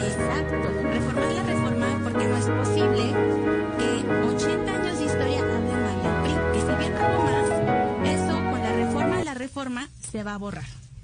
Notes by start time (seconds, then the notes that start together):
Already playing: E1 E2 G#2 F#3 B3 D#4 G4 G#4 A#4 B4 D#5 E5
0.18 D#2 D#3 G3 D#4 G4 C#5
0.51 D#3 G#3 D#4 G4 C#5
0.83 D#3 A#3 C#4 G4 C#5
1.15 G1 G2 D#3 G4 A#4 C#5
1.48 D#3 D#4 G4 A#4 C#5
1.81 D#3 C#4 G4 A#4 C#5
2.14 G#1 G#2 D#3 B3 D#4 G#4 B4
2.31 G#4
2.47 D#3 D#4 G#4 A#4 B4
2.64 G#4
2.80 D#3 B3 F#4 G#4 B4
2.98 G#4
3.12 D#3 C#4 D#4 G#4 A#4 B4
3.45 D#3 D#4 E4 G#4 B4
3.77 D#3 B3 C#4 F#4 G#4 B4
4.08 D#3 B3 D#4 G#4 B4
4.40 D#3 D#4 G#4 A#4 B4
4.73 D#3 B3 G#4 B4
5.05 F#1 F#2 D#3 A#3 D#4 F#4 G#4 B4
5.38 D#3 C#4 D#4 G#4 B4
5.71 D#3 B3 D#4 G#4 B4
6.04 E1 E2 E3 G#3 E4 G#4 B4
6.36 E3 E4 G#4 B4
6.67 E3 B3 G#4 B4 D#5
7.01 G#1 G#2 E3 G#3 E4 G#4 B4 E5 G#5
7.17 A#5
7.33 E3 E4 G#4 B4 G#5
7.51 E5
7.67 E3 B3 G#4 A#4 B4 C#5 F#5
7.99 F#1 F#2 F#3 A#3 D#4 F#4 A#4
8.32 F#3 C#4 F#4 A#4
8.66 F#3 A#3 F#4 G#4 A#4
8.99 A#1 A#2 F#3 C#4 F#4 A#4 E5